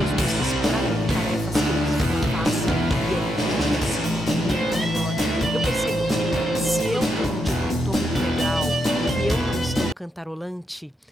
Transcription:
0.00 0.17 D2 loud
0.00 0.19 D3 medium
0.00 0.19 A3 loud
0.00 0.20 D4 loud
0.18 0.40 A1 loud
0.18 0.41 A2 medium
0.18 0.42 E3 loud
0.18 0.42 A3 loud
0.18 kick loud
0.18 crash loud
0.40 0.83 C2 medium
0.40 0.86 C3 medium
0.40 0.87 G3 medium
0.40 0.87 C4 medium
0.63 snare loud
0.63 open hi-hat medium
0.86 1.08 A1 medium
0.86 1.06 A2 medium
0.86 1.06 E3 medium
1.09 1.30 A1 medium
1.09 1.32 A2 medium
1.09 1.32 E3 medium
1.09 1.33 A3 loud
1.09 kick loud
1.09 open hi-hat medium
1.31 1.53 A1 medium
1.31 1.51 A2 medium
1.31 1.51 E3 medium
1.53 1.97 D2 loud
1.53 2.00 D3 medium
1.53 2.00 A3 loud
1.53 2.01 D4 loud
1.53 snare loud
1.53 open hi-hat medium
1.99 2.21 E2 medium
1.99 2.23 E3 loud
1.99 2.23 B3 loud
1.99 2.24 E4 loud
1.99 kick loud
1.99 open hi-hat medium
2.22 2.44 A1 medium
2.22 2.46 A2 medium
2.22 2.46 E3 medium
2.22 2.46 A3 loud
2.22 kick loud
2.45 2.67 A1 medium
2.45 2.65 A2 medium
2.45 2.65 E3 medium
2.45 snare loud
2.45 open hi-hat medium
2.68 2.89 E2 loud
2.68 2.91 E3 loud
2.68 2.92 B3 medium
2.68 2.92 E4 loud
2.68 kick loud
2.91 3.55 A1 medium
2.91 3.58 A2 medium
2.91 3.59 E3 medium
2.91 3.58 A3 loud
2.91 kick loud
2.91 open hi-hat medium
3.37 snare medium
3.48 snare medium
3.58 3.82 D2 medium
3.58 3.81 D3 medium
3.58 3.82 A3 medium
3.58 3.82 D4 loud
3.58 snare medium
3.71 snare medium
3.81 3.99 A1 medium
3.81 4.03 A2 medium
3.81 4.03 E3 medium
3.81 4.04 A3 loud
3.81 kick loud
3.81 crash loud
4.04 4.21 A1 medium
4.04 4.25 A2 medium
4.04 4.25 E3 medium
4.04 closed hi-hat medium
4.27 4.44 A1 medium
4.27 4.48 A2 medium
4.27 4.48 E3 medium
4.27 snare loud
4.27 closed hi-hat medium
4.49 4.67 A1 medium
4.49 4.71 A2 medium
4.49 4.72 E3 medium
4.49 4.72 A3 medium
4.49 4.74 C5 medium
4.49 kick medium
4.49 closed hi-hat medium
4.72 5.06 A1 medium
4.72 4.94 A2 medium
4.72 4.94 E3 medium
4.72 5.43 E5 medium
4.72 closed hi-hat medium
4.95 5.16 A2 medium
4.95 5.16 E3 medium
4.95 closed hi-hat medium
5.17 5.35 D2 medium
5.17 5.40 A2 medium
5.17 5.40 E3 medium
5.17 5.40 A3 medium
5.17 snare loud
5.17 closed hi-hat medium
5.40 5.58 A1 medium
5.40 5.62 A2 medium
5.40 5.62 E3 medium
5.40 5.63 D5 medium
5.40 kick medium
5.40 closed hi-hat medium
5.64 5.81 A1 medium
5.64 5.85 A2 medium
5.64 5.86 E3 medium
5.64 5.86 A3 loud
5.64 6.98 C5 medium
5.64 kick loud
5.64 closed hi-hat medium
5.86 6.03 A1 medium
5.86 6.07 A2 medium
5.86 6.08 E3 medium
5.86 closed hi-hat medium
6.09 6.27 A1 medium
6.09 6.30 A2 medium
6.09 6.31 E3 medium
6.09 snare loud
6.09 closed hi-hat medium
6.32 6.49 A1 medium
6.32 6.54 A2 medium
6.32 6.54 E3 medium
6.32 6.54 A3 medium
6.32 kick medium
6.32 closed hi-hat medium
6.55 6.89 A1 medium
6.55 6.76 A2 medium
6.55 6.77 E3 medium
6.55 closed hi-hat medium
6.79 7.00 A2 medium
6.79 7.00 E3 medium
6.79 closed hi-hat medium
7.01 7.18 A1 medium
7.01 7.23 A2 medium
7.01 7.23 E3 medium
7.01 7.24 A3 medium
7.01 snare loud
7.01 closed hi-hat medium
7.24 7.41 A1 medium
7.24 7.45 A2 medium
7.24 7.45 E3 medium
7.24 kick medium
7.24 closed hi-hat medium
7.47 7.64 E1 medium
7.47 7.68 E2 loud
7.47 7.69 B2 loud
7.47 7.69 E3 loud
7.47 kick loud
7.47 closed hi-hat medium
7.70 7.87 E1 medium
7.70 7.90 E2 medium
7.70 7.91 B2 medium
7.70 closed hi-hat medium
7.93 8.10 E1 medium
7.93 8.14 E2 medium
7.93 8.14 B2 medium
7.93 snare loud
7.93 closed hi-hat medium
8.15 8.32 E1 medium
8.15 8.37 E2 medium
8.15 8.37 B2 medium
8.15 8.38 E3 medium
8.15 8.37 B4 medium
8.15 kick medium
8.15 snare soft
8.15 closed hi-hat medium
8.38 8.73 E1 medium
8.38 8.60 E2 medium
8.38 8.60 B2 medium
8.38 9.09 D5 loud
8.38 closed hi-hat medium
8.61 8.82 E2 medium
8.61 8.83 B2 medium
8.61 closed hi-hat medium
8.84 9.01 A1 medium
8.84 9.06 E2 medium
8.84 9.06 B2 medium
8.84 9.06 E3 loud
8.84 snare loud
8.84 closed hi-hat medium
9.07 9.24 E1 medium
9.07 9.28 E2 medium
9.07 9.28 B2 medium
9.07 9.29 C5 medium
9.07 kick medium
9.07 closed hi-hat medium
9.30 9.47 E1 medium
9.30 9.52 E2 medium
9.30 9.52 B2 loud
9.30 9.52 E3 loud
9.30 9.92 B4 medium
9.30 kick loud
9.30 closed hi-hat medium
9.53 9.70 E1 medium
9.53 9.74 E2 medium
9.53 9.74 B2 medium
9.53 closed hi-hat medium
9.76 9.92 E1 medium
9.76 9.92 E2 medium
9.76 9.92 B2 medium
9.76 snare loud
9.76 closed hi-hat medium

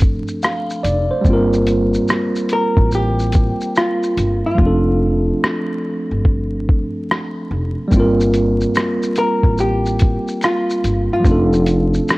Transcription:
0.00 0.15 G1 medium
0.00 1.18 F3 medium
0.00 1.19 A3 medium
0.00 1.21 C4 medium
0.00 1.22 D4 medium
0.00 1.24 A4 medium
0.00 kick medium
0.28 shaker soft
0.43 0.82 F5 medium
0.43 cross-stick loud
0.43 shaker medium
0.70 shaker medium
0.84 1.07 F1 medium
0.84 1.09 D5 medium
0.84 closed hi-hat medium
0.84 shaker soft
1.11 1.50 C5 medium
1.21 1.96 G1 loud
1.21 4.53 G3 medium
1.21 4.54 A#3 medium
1.21 kick medium
1.21 shaker medium
1.27 4.55 C4 medium
1.27 4.57 F4 medium
1.33 4.58 A#4 medium
1.53 shaker soft
1.67 closed hi-hat medium
1.67 shaker soft
1.94 shaker soft
2.08 cross-stick loud
2.08 shaker medium
2.36 shaker soft
2.49 2.90 A#4 loud
2.49 closed hi-hat medium
2.49 shaker soft
2.77 3.48 A1 medium
2.77 kick loud
2.91 3.73 G4 medium
2.91 shaker medium
3.19 shaker soft
3.33 kick loud
3.33 closed hi-hat medium
3.33 shaker medium
3.61 shaker soft
3.76 4.41 F4 medium
3.76 cross-stick loud
3.76 shaker medium
4.03 shaker soft
4.17 4.40 G1 medium
4.17 closed hi-hat medium
4.17 shaker soft
4.46 6.08 F4 medium
4.55 7.86 F3 medium
4.55 7.87 A3 medium
4.55 kick medium
4.59 5.30 F1 loud
4.59 7.89 C4 medium
4.63 7.90 D4 medium
4.63 7.92 A4 medium
5.44 cross-stick loud
6.11 6.82 G1 medium
6.25 kick medium
6.69 kick medium
7.11 cross-stick loud
7.51 7.74 F1 medium
7.88 11.19 G3 medium
7.88 11.20 A#3 medium
7.88 kick medium
7.88 shaker medium
7.92 8.63 G1 loud
7.92 11.22 C4 medium
7.97 11.24 F4 medium
7.97 11.25 A#4 medium
8.20 shaker soft
8.33 closed hi-hat medium
8.33 shaker soft
8.61 shaker soft
8.75 finger snap medium
8.75 cross-stick loud
8.75 shaker medium
9.03 shaker medium
9.16 9.60 A#4 loud
9.16 closed hi-hat medium
9.16 shaker medium
9.44 10.15 A1 medium
9.44 kick medium
9.58 10.45 G4 medium
9.58 shaker medium
9.86 shaker soft
9.99 kick medium
9.99 closed hi-hat medium
9.99 shaker medium
10.28 shaker soft
10.41 11.12 F4 medium
10.41 finger snap medium
10.41 cross-stick loud
10.41 shaker medium
10.70 shaker medium
10.84 11.07 G1 medium
10.84 closed hi-hat medium
10.84 shaker medium
11.13 12.17 F4 medium
11.20 12.17 F3 medium
11.20 12.17 A3 medium
11.25 11.96 F1 loud
11.25 12.17 C4 medium
11.25 12.17 D4 medium
11.25 kick medium
11.25 shaker medium
11.31 12.17 A4 medium
11.53 shaker soft
11.66 closed hi-hat medium
11.66 shaker soft
11.94 shaker soft
12.08 finger snap medium
12.08 cross-stick loud
12.08 shaker medium

